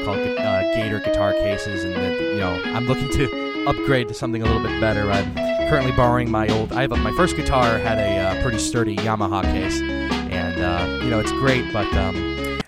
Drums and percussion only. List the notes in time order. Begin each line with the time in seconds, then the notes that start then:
4.45 kick, closed hi-hat
4.68 closed hi-hat
4.91 closed hi-hat
5.13 snare, closed hi-hat
5.36 closed hi-hat
5.59 closed hi-hat
5.81 closed hi-hat
6.04 closed hi-hat
6.26 closed hi-hat
6.48 snare, closed hi-hat
6.71 snare, closed hi-hat
6.94 kick, closed hi-hat
7.17 closed hi-hat
7.39 closed hi-hat
7.62 snare, closed hi-hat
7.84 closed hi-hat
8.07 closed hi-hat
8.30 closed hi-hat
8.53 snare, closed hi-hat
8.75 snare, closed hi-hat
8.97 snare, closed hi-hat
9.21 closed hi-hat
9.43 kick, closed hi-hat
9.66 closed hi-hat
9.89 closed hi-hat
10.11 snare, closed hi-hat
10.34 closed hi-hat
10.57 closed hi-hat
10.79 closed hi-hat
11.02 closed hi-hat
11.25 closed hi-hat
11.47 snare, closed hi-hat
11.69 closed hi-hat
11.92 kick, closed hi-hat
12.15 snare, closed hi-hat
12.37 snare, closed hi-hat